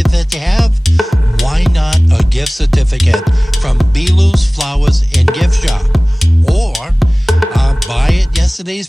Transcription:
0.05 E1, kick
0.32 closed hi-hat
0.46 E1
0.59 kick
0.86 E2, closed hi-hat
0.99 cross-stick
1.12 kick
1.26 E1
1.39 closed hi-hat
1.53 E1
1.66 kick
1.93 E2, closed hi-hat
2.20 E1, kick
2.46 closed hi-hat
2.60 E1
2.73 kick
3.00 E2, closed hi-hat
3.14 cross-stick
3.27 kick
3.40 E1
3.54 closed hi-hat
3.67 E1
3.80 kick
4.07 E2, closed hi-hat
4.34 E1, kick
4.61 closed hi-hat
4.75 E1
4.88 kick
5.14 E2, closed hi-hat
5.28 cross-stick
5.41 kick
5.55 E1
5.68 closed hi-hat
5.82 E1
5.95 kick
6.21 E2, closed hi-hat
6.48 E1, kick
6.75 closed hi-hat
6.89 E1
7.02 kick
7.29 E2, cross-stick, closed hi-hat
7.42 cross-stick
7.55 kick
7.69 E1
7.82 closed hi-hat
7.96 E1
8.09 kick
8.36 B1, closed hi-hat

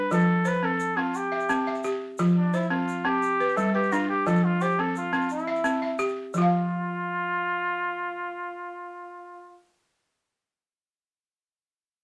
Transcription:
Already playing: D4 B4
0.11 F3 F4 A4, shaker
0.19 shaker
0.45 B4 C5, shaker
0.54 shaker
0.63 C4 A4
0.80 shaker
0.97 C4 F4
1.14 G4, shaker
1.32 E5
1.40 shaker
1.49 C4, shaker
1.67 E5
1.75 shaker
1.83 G4, shaker
2.18 F3 F4, shaker
2.36 D4
2.53 E4 C5, shaker
2.70 C4 F4
2.88 shaker
3.05 C4 G4
3.22 shaker
3.40 B4, shaker
3.49 shaker
3.56 G3 A4, shaker
3.74 G4 B4
3.83 shaker
3.92 D4 F4, shaker
4.09 G4
4.26 F3 F4 A4, shaker
4.36 shaker
4.44 F4
4.61 G4 C5, shaker
4.70 shaker
4.79 C4 A4
4.95 F4, shaker
5.13 C4 F4, shaker
5.21 shaker
5.29 E4, shaker
5.38 shaker
5.47 E5
5.56 shaker
5.64 C4, shaker
5.82 E5
5.99 G4, shaker
6.08 shaker
6.34 F3 F4, shaker
6.38 F4
6.42 F5

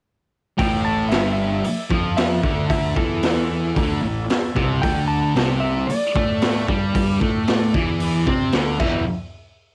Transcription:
0.58 A1 A2 E4 A4 E5 G5, kick, open hi-hat
0.85 A5
1.09 G1 G2 E4 A4 E5, snare, open hi-hat
1.33 E5
1.64 E4 A4 D5, muted picked electric bass stroke, muted distorted electric guitar stroke, open hi-hat
1.90 F2 F3, kick
2.16 E4 A4 E5 F#5, snare, open hi-hat
2.43 D2 D3, kick
2.69 E4 A4 E5, kick, open hi-hat
2.96 E2 E3 A4, kick
3.23 snare, open hi-hat
3.27 E4 A4 E5
3.76 D2 D3 E4 A4, kick, open hi-hat
3.80 E5
4.02 A1 A2
4.30 E4 A4 E5, snare, open hi-hat
4.55 C2 C3, kick
4.82 D2 D3 D4 A4 G5, kick, open hi-hat
4.86 D5
5.08 A5
5.36 C2 C3 D4 A4 D5, snare, open hi-hat
5.60 E5
5.87 D4 A4 D5, muted picked electric bass stroke, muted distorted electric guitar stroke, open hi-hat
5.92 D5
6.15 A2 A3, kick
6.42 D4 A4 D5, snare, open hi-hat
6.68 G2 G3, kick
6.95 D4 A4 D5, kick, open hi-hat
7.21 A2 A3, kick
7.47 D4 A4 D5, snare, open hi-hat
7.74 E2 E3, kick
8.00 D4 A4 D5, open hi-hat
8.27 C3 C4, kick
8.52 D2 D3 D4 A4 D5, snare, open hi-hat
8.79 E1 E2 B2 E3 E4 G4 B4 E5, kick, crash

